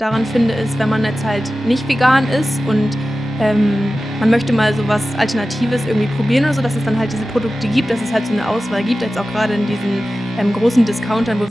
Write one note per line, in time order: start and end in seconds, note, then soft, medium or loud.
0.11 2.03 C#2 medium
0.11 2.02 G#2 medium
0.11 2.06 C#3 medium
2.03 3.93 C#2 medium
2.03 3.93 G#2 medium
2.03 3.94 C#3 medium
3.94 5.84 C#2 medium
3.94 5.85 G#2 medium
3.94 5.86 C#3 medium
5.87 7.77 C#2 medium
5.87 7.78 G#2 medium
5.87 7.78 C#3 medium
7.79 9.69 B2 medium
7.79 9.71 F#3 medium
7.79 9.73 B3 loud
9.69 11.48 B2 medium
9.69 11.48 F#3 medium
9.69 11.48 B3 medium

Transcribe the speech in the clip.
daran finde, ist, wenn man jetzt halt nicht vegan ist und ähm, man möchte mal so was Alternatives irgendwie probieren oder so, dass es dann halt diese Produkte gibt, dass es halt so eine Auswahl gibt, jetzt auch gerade in diesen ähm, großen Discountern, wo